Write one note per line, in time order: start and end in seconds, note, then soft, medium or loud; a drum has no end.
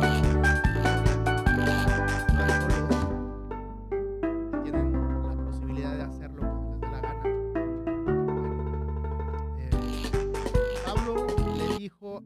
0.00 0.52 D2 loud
0.00 0.15 D4 medium
0.00 0.16 F#4 medium
0.00 0.16 A4 medium
0.00 0.41 F#5 loud
0.00 cross-stick medium
0.00 closed hi-hat medium
0.15 closed hi-hat medium
0.23 0.30 D4 medium
0.23 0.30 F#4 medium
0.23 0.30 A4 medium
0.23 kick medium
0.23 closed hi-hat medium
0.23 short guiro medium
0.34 0.59 D4 medium
0.34 0.59 F#4 medium
0.34 0.59 A4 medium
0.44 0.63 G5 loud
0.44 closed hi-hat medium
0.44 short guiro medium
0.55 closed hi-hat medium
0.64 1.34 A1 medium
0.64 0.85 A5 medium
0.64 kick loud
0.64 closed hi-hat medium
0.64 long guiro medium
0.75 0.81 D4 medium
0.75 0.81 F#4 medium
0.75 0.81 A4 medium
0.84 0.97 D4 medium
0.84 0.98 F#4 medium
0.84 0.98 A4 medium
0.84 1.25 F#5 medium
0.84 cross-stick medium
0.84 closed hi-hat medium
0.84 short guiro medium
0.97 closed hi-hat medium
1.05 1.18 D4 medium
1.05 1.18 F#4 medium
1.05 1.18 A4 medium
1.05 kick medium
1.05 cross-stick medium
1.05 closed hi-hat medium
1.05 short guiro medium
1.26 1.45 D4 medium
1.26 1.45 F#4 medium
1.26 1.45 A4 medium
1.26 1.47 F#5 loud
1.26 closed hi-hat medium
1.37 closed hi-hat medium
1.46 2.16 G1 loud
1.46 1.54 G5 medium
1.46 kick loud
1.46 closed hi-hat medium
1.46 long guiro medium
1.55 1.63 D4 medium
1.55 1.63 G4 medium
1.55 1.63 B4 medium
1.55 1.61 G5 medium
1.63 1.79 D4 medium
1.63 1.80 G4 medium
1.63 1.80 D5 medium
1.63 1.69 G5 medium
1.63 cross-stick medium
1.63 closed hi-hat medium
1.70 1.77 G5 medium
1.78 1.84 G5 medium
1.78 closed hi-hat medium
1.85 1.94 D4 medium
1.85 1.94 G4 medium
1.85 1.94 B4 medium
1.85 1.91 G5 medium
1.85 kick medium
1.85 closed hi-hat medium
1.85 short guiro medium
1.92 1.99 G5 medium
1.97 2.22 D4 medium
1.97 2.22 G4 medium
1.97 2.22 B4 medium
1.97 2.06 G5 medium
2.08 2.14 G5 medium
2.08 closed hi-hat medium
2.08 short guiro medium
2.15 2.21 G5 medium
2.19 2.28 G5 medium
2.19 closed hi-hat medium
2.28 2.98 D2 medium
2.28 2.36 G5 soft
2.28 kick medium
2.28 closed hi-hat medium
2.28 long guiro medium
2.38 2.45 D4 medium
2.38 2.45 G4 medium
2.38 2.45 B4 medium
2.38 2.42 G5 medium
2.43 2.49 G5 medium
2.48 2.61 D4 medium
2.48 2.62 G4 medium
2.48 2.62 B4 medium
2.48 2.58 G5 medium
2.48 cross-stick medium
2.48 closed hi-hat medium
2.48 short guiro medium
2.60 closed hi-hat medium
2.68 2.82 D4 medium
2.68 2.82 G4 medium
2.68 2.82 B4 medium
2.68 kick medium
2.68 closed hi-hat medium
2.68 short guiro medium
2.89 3.09 D4 medium
2.89 3.08 G4 medium
2.89 3.09 B4 medium
2.89 snare medium
3.02 floor tom medium
3.10 4.72 G1 medium
3.10 4.52 B3 medium
3.10 4.52 D4 medium
3.10 4.52 G4 medium
3.51 3.90 A4 medium
3.92 4.25 G4 medium
4.23 4.55 E4 medium
4.53 4.76 B3 soft
4.53 4.75 D4 medium
4.53 4.76 D4 soft
4.53 4.76 G4 soft
4.73 6.38 C2 medium
4.73 5.97 G3 soft
4.73 5.97 C4 soft
4.73 4.94 E4 medium
4.73 5.98 E4 medium
4.94 5.01 C4 medium
5.02 5.08 C4 soft
5.10 5.15 C4 medium
5.16 5.23 C4 soft
5.24 5.30 C4 soft
5.31 5.38 C4 soft
5.39 5.45 C4 soft
5.47 5.52 C4 soft
5.53 5.61 C4 soft
5.62 5.68 C4 soft
5.70 5.75 C4 soft
5.77 5.83 C4 soft
5.84 5.91 C4 soft
5.92 5.98 C4 soft
5.99 6.41 G3 soft
5.99 6.08 C4 soft
5.99 6.41 C4 soft
5.99 6.41 E4 soft
6.41 8.03 A1 medium
6.41 8.03 A3 medium
6.41 8.04 C4 medium
6.41 8.04 E4 medium
6.83 7.02 A4 medium
7.04 7.25 A4 medium
7.25 7.57 G4 medium
7.55 7.84 E4 medium
7.87 8.06 E4 medium
8.06 9.69 D2 medium
8.06 9.68 A3 medium
8.06 9.69 D4 soft
8.06 9.69 F#4 medium
8.06 8.27 F#4 medium
8.28 8.35 A4 medium
8.37 8.43 A4 medium
8.44 8.50 A4 medium
8.52 8.58 A4 soft
8.59 8.65 A4 soft
8.67 8.72 A4 soft
8.73 8.80 A4 medium
8.82 8.87 A4 soft
8.88 8.95 A4 soft
8.96 9.03 A4 soft
9.04 9.10 A4 medium
9.11 9.18 A4 soft
9.20 9.26 A4 medium
9.28 9.32 A4 soft
9.33 9.40 A4 medium
9.72 11.34 G1 medium
9.72 11.35 B3 medium
9.72 11.35 D4 medium
9.72 11.35 G4 medium
9.72 kick medium
9.72 closed hi-hat soft
9.72 long guiro medium
9.93 closed hi-hat medium
10.04 cross-stick medium
10.04 closed hi-hat medium
10.13 10.33 G4 medium
10.13 kick medium
10.13 closed hi-hat medium
10.13 short guiro medium
10.34 10.55 A4 medium
10.34 closed hi-hat medium
10.34 short guiro medium
10.46 cross-stick medium
10.46 closed hi-hat medium
10.54 10.97 B4 medium
10.54 kick medium
10.54 closed hi-hat medium
10.54 long guiro medium
10.76 closed hi-hat medium
10.76 short guiro medium
10.87 cross-stick medium
10.87 closed hi-hat soft
10.95 11.15 A4 medium
10.95 kick medium
10.95 closed hi-hat soft
10.95 short guiro medium
11.15 11.22 G#4 medium
11.15 closed hi-hat medium
11.24 11.30 G#4 soft
11.29 11.38 G#4 soft
11.29 cross-stick medium
11.29 closed hi-hat soft
11.37 11.79 E1 medium
11.37 11.79 B3 medium
11.37 11.79 E4 soft
11.37 11.79 G#4 medium
11.37 11.45 G#4 soft
11.37 kick medium
11.37 closed hi-hat soft
11.37 long guiro medium
11.46 11.52 G#4 medium
11.53 11.60 G#4 soft
11.59 11.68 G#4 medium
11.59 closed hi-hat medium
11.69 11.75 G#4 soft
11.69 cross-stick medium
11.69 closed hi-hat soft